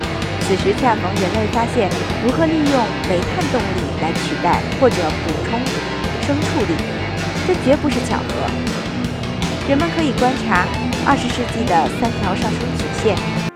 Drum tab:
CC |x-x-x-x-|x-x-x-x-|x-x-x-x-|x-x-x-x-|
SD |--o---o-|--o---o-|--o---o-|--o---o-|
BD |oo-oo--o|o--oo---|oo-oo---|oo-oo---|

CC |x-x-x---|x-x-x-x-|x-x-x-x-|x-x-x-x-|
SD |--o---oo|--o---o-|--o---o-|--o---o-|
BD |oo-oo---|oooooooo|oooooooo|oooooooo|

CC |x-x-x---|
SD |--o---oo|
BD |ooooooo-|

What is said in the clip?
此时恰逢人类发现如何利用煤炭动力来取代或者补充牲畜力，这绝不是巧合。人们可以观察二十世纪的三条上升曲线，